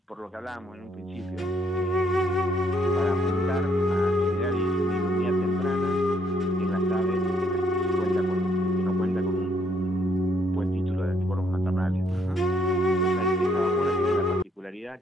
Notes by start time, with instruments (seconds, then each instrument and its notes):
0.17 synth drone F#2
1.38 native american-style wooden flute F#4
2.73 native american-style wooden flute G#4
3.28 native american-style wooden flute A4
3.57 native american-style wooden flute A4
3.63 native american-style wooden flute G#4
4.44 native american-style wooden flute G#4
4.52 native american-style wooden flute F#4
5.62 native american-style wooden flute G#4
6.40 native american-style wooden flute F#4
12.36 native american-style wooden flute F#4
13.45 native american-style wooden flute G#4